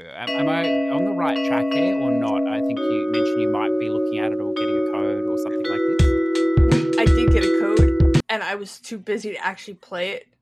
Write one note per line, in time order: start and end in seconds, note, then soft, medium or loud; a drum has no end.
0.27 0.61 C#4 medium
0.27 0.61 B4 medium
0.27 0.61 D#5 medium
0.27 0.61 E5 loud
0.64 1.31 C#4 medium
0.64 1.31 B4 medium
0.64 1.31 D#5 medium
0.64 1.31 E5 loud
1.36 1.69 C#4 medium
1.36 1.69 B4 medium
1.36 1.69 D#5 medium
1.36 1.69 E5 medium
1.71 2.72 C#4 medium
1.71 2.72 B4 medium
1.71 2.72 D#5 medium
1.71 2.72 E5 medium
2.77 3.11 D#4 medium
2.77 3.11 F#4 medium
2.77 3.11 C#5 medium
3.14 4.48 D#4 medium
3.14 4.48 F#4 medium
3.14 4.48 C#5 loud
4.56 5.57 D#4 medium
4.56 5.57 F#4 medium
4.56 5.57 C#5 loud
5.64 5.98 E4 medium
5.64 5.98 F#4 medium
5.64 5.98 B4 medium
5.99 6.33 E4 loud
5.99 6.33 F#4 medium
5.99 6.33 B4 loud
5.99 kick loud
5.99 closed hi-hat loud
6.35 7.02 E4 medium
6.35 7.02 F#4 medium
6.35 7.03 B4 loud
6.35 closed hi-hat medium
6.57 kick medium
6.72 cross-stick medium
6.72 snare loud
6.72 closed hi-hat medium
6.93 closed hi-hat medium
7.06 7.40 E4 loud
7.06 7.40 F#4 medium
7.06 7.40 B4 loud
7.06 kick medium
7.06 closed hi-hat medium
7.28 kick medium
7.41 8.20 E4 medium
7.41 8.20 F#4 medium
7.41 8.20 B4 loud
7.41 closed hi-hat medium
7.77 kick medium
7.77 closed hi-hat medium
8.00 kick loud
8.14 cross-stick medium
8.14 snare loud
8.14 closed hi-hat medium